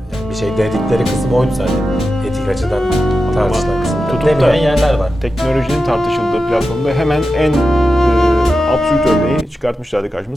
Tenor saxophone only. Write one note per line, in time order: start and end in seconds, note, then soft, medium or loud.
0.11 1.07 A3 medium
1.05 2.59 C4 medium
2.62 3.49 F#4 medium
3.53 3.87 F4 medium
3.86 4.48 E4 medium
4.47 5.02 D4 medium
5.39 5.67 E4 medium
5.69 6.63 F4 medium
6.61 7.58 A4 medium
7.56 8.51 F4 medium
8.49 9.41 D#4 medium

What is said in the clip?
yani bir şey dedikleri kısım oydu zaten. Etik açıdan Bak tartışılan kısım da demeyen da- yerler var. teknolojinin tartışıldığı platformda hemen en e, absürt örneği çıkartmışlardı karşıma.